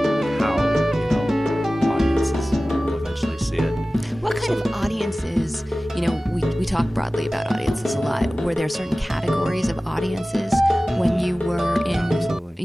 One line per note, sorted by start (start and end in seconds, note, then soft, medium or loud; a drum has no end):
0.00 0.51 D2 loud
0.00 0.24 D5 loud
0.00 high conga soft
0.04 0.38 D3 medium
0.04 0.39 A3 medium
0.04 0.40 C#4 medium
0.04 0.21 D4 medium
0.04 0.40 F#4 medium
0.04 cowbell loud
0.04 maracas medium
0.21 0.56 A4 medium
0.21 0.42 B4 loud
0.21 cowbell medium
0.21 high conga soft
0.21 maracas soft
0.39 0.56 D3 medium
0.39 0.57 A3 medium
0.39 0.57 C#4 medium
0.39 0.56 F#4 medium
0.39 0.59 C#5 loud
0.39 cowbell medium
0.39 high conga loud
0.39 maracas medium
0.57 1.07 A1 loud
0.57 0.75 A3 soft
0.57 0.75 C#4 soft
0.57 0.92 D4 loud
0.57 0.74 F#4 medium
0.57 0.94 D5 loud
0.57 maracas soft
0.75 muted nylon-string guitar stroke medium
0.75 cowbell loud
0.75 high conga soft
0.75 low conga medium
0.75 maracas medium
0.93 1.27 F#4 medium
0.93 1.31 B4 medium
0.93 high conga soft
0.93 low conga medium
0.93 maracas soft
1.10 1.94 A1 medium
1.10 1.27 D3 medium
1.10 1.28 A3 medium
1.10 1.28 C#4 medium
1.10 1.27 F#4 medium
1.10 cowbell medium
1.10 high conga loud
1.10 maracas medium
1.28 1.46 A3 soft
1.28 1.63 C#4 medium
1.28 1.46 C#4 soft
1.28 1.45 F#4 medium
1.28 1.66 A4 medium
1.28 high conga medium
1.28 maracas soft
1.46 1.80 E3 medium
1.46 1.81 G3 medium
1.46 1.81 C#4 medium
1.46 1.82 E4 medium
1.46 cowbell loud
1.46 high conga soft
1.46 maracas medium
1.64 1.98 G4 medium
1.64 2.71 G4 medium
1.64 high conga soft
1.64 maracas soft
1.81 1.98 E3 medium
1.81 1.99 G3 medium
1.81 1.99 C#4 medium
1.81 1.98 E4 medium
1.81 cowbell medium
1.81 high conga loud
1.81 maracas medium
1.99 2.49 C#2 medium
1.99 2.16 G3 soft
1.99 2.34 C#4 loud
1.99 2.17 C#4 soft
1.99 2.16 E4 medium
1.99 high conga medium
1.99 maracas soft
2.17 muted nylon-string guitar stroke medium
2.17 cowbell loud
2.17 high conga soft
2.17 maracas medium
2.35 2.69 E4 medium
2.35 cowbell medium
2.35 high bongo medium
2.35 high conga soft
2.35 maracas soft
2.51 3.36 D2 loud
2.51 2.69 E3 medium
2.51 2.69 G3 medium
2.51 2.70 C#4 medium
2.51 2.69 E4 medium
2.51 cowbell medium
2.51 high conga loud
2.51 maracas medium
2.70 2.88 G3 soft
2.70 2.88 C#4 soft
2.70 2.87 E4 soft
2.70 2.87 D5 medium
2.70 cowbell medium
2.70 low bongo medium
2.70 high conga soft
2.70 maracas soft
2.88 cowbell loud
2.88 high conga soft
3.06 3.23 B4 medium
3.06 cowbell medium
3.06 high conga soft
3.23 3.56 C#5 medium
3.23 cowbell medium
3.23 high conga loud
3.41 3.91 A1 loud
3.58 3.92 A4 medium
3.58 cowbell loud
3.58 high conga soft
3.58 low conga medium
3.77 high conga soft
3.77 low conga medium
3.94 4.77 A1 medium
3.94 cowbell medium
3.94 high conga medium
4.12 high conga medium
4.30 cowbell loud
4.30 high conga soft
4.48 4.65 B4 loud
4.48 high conga soft
4.65 4.99 C#5 medium
4.65 cowbell medium
4.65 high conga loud
4.83 5.16 E2 loud
4.83 high conga medium
5.01 5.34 A4 medium
5.01 cowbell loud
5.01 high conga soft
5.18 5.35 E2 medium
5.18 cowbell medium
5.18 high conga soft
5.36 6.20 D2 loud
5.36 cowbell medium
5.36 high conga loud
5.54 cowbell medium
5.54 high conga soft
5.72 cowbell loud
5.72 high conga soft
5.90 6.07 E5 medium
5.90 cowbell medium
5.90 high conga soft
6.07 6.41 F#5 medium
6.07 cowbell medium
6.07 high conga loud
6.25 6.75 A1 loud
6.42 6.76 C#5 medium
6.42 cowbell loud
6.42 high conga soft
6.42 low conga medium
6.61 high conga soft
6.78 7.62 A1 medium
6.78 cowbell medium
6.78 high conga medium
6.97 high conga medium
7.14 cowbell loud
7.14 high conga soft
7.32 7.49 E5 loud
7.32 high conga soft
7.49 7.83 F#5 medium
7.49 cowbell medium
7.49 high conga loud
7.67 8.17 A2 loud
7.67 high bongo medium
7.67 high conga loud
7.85 8.19 E5 medium
7.85 cowbell loud
7.85 low bongo loud
7.85 high conga soft
8.02 cowbell medium
8.02 low bongo medium
8.02 high conga soft
8.21 9.04 D2 medium
8.21 cowbell medium
8.21 low bongo medium
8.21 high conga medium
8.38 cowbell medium
8.38 low bongo medium
8.38 high conga soft
8.56 cowbell loud
8.56 high conga soft
8.74 9.08 C#5 medium
8.74 cowbell medium
8.74 high conga soft
8.92 cowbell medium
8.92 high conga medium
9.10 9.60 A1 loud
9.10 9.27 E5 loud
9.28 9.45 D5 medium
9.28 cowbell loud
9.28 high conga soft
9.28 low conga medium
9.46 9.79 C#5 medium
9.46 high conga soft
9.46 low conga medium
9.63 10.47 A1 medium
9.63 cowbell medium
9.63 high conga loud
9.98 cowbell loud
9.98 high conga soft
10.17 10.50 E5 loud
10.17 high conga soft
10.34 cowbell medium
10.34 high conga loud
10.52 10.85 E2 loud
10.52 10.69 G5 loud
10.52 high conga loud
10.70 10.87 F#5 medium
10.70 cowbell loud
10.70 high conga soft
10.88 11.04 E2 medium
10.88 11.21 E5 medium
10.88 cowbell medium
10.88 high conga soft
11.05 11.88 D2 medium
11.05 cowbell medium
11.05 high conga medium
11.23 cowbell medium
11.23 high conga soft
11.41 cowbell loud
11.41 high conga soft
11.58 11.92 D5 loud
11.58 cowbell medium
11.58 high conga soft
11.75 cowbell medium
11.75 high conga loud
11.94 12.39 A1 loud
11.94 12.11 F#5 loud
12.11 12.29 E5 medium
12.11 cowbell loud
12.11 high conga soft
12.11 low conga medium
12.29 12.39 D5 medium
12.29 high conga soft
12.29 low conga medium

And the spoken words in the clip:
and how you know audiences will eventually see it. What kind So- of audiences, you know, we, we talk broadly about audiences Mm-hmm. a lot. Were there certain categories of audiences when you were in? Yeah, absolutely.